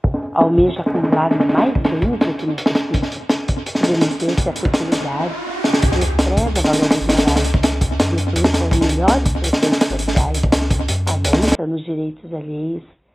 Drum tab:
HH |x---x---x---x---x---x---x-x-x-x-|x-x-x---x---x---x---x---x---x---|x---x---x---x---x---x---x-x-x---|x---x---x---x-------------------|
SD |--o-----o---------o-o-o-o---o-o-|o-o-----o-o-----o---------o-o---|--o-----o---------o-o-o-o-----o-|--------o-o-o---------------o-o-|
BD |o-----------o-------------------|------o-----o-------------------|o-----------o-------------------|o-----o-------------------------|

HH |x---x---x---x---x---x---x-x-x-x-|x-x-x---x---x---x---x---x---x---|x---x---x---x---x---x---x-x-x---|x---x---x---x---x---x---x---xxx-|
SD |--o-----o---------o-o-o-o---o-o-|o-o-----o-o-----o---------o-o---|--o-----o---------o-o-o-o-----o-|--------o-o---------------o-ooo-|
BD |o-----------o-------------------|------o-----o-------------------|o-----------o-------------------|o-----o-----o-------------------|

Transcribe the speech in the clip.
almeja acumular mais bens do que necessita, submeter-se a futilidades, despreza valores morais, deturpa os melhores preceitos sociais, avança nos direitos alheios,